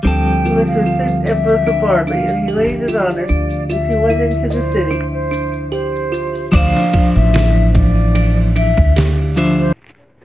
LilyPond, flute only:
\new Staff \with { instrumentName = "Flute" } { \time 4/4 \key d \minor \tempo 4 = 74 g''8. f''8. e''4 f''8 r8. d''16~ | d''8 e''4 c''8. c''8. c''4 | f''8. e''8. d''4 e''8 r8. c''16 | }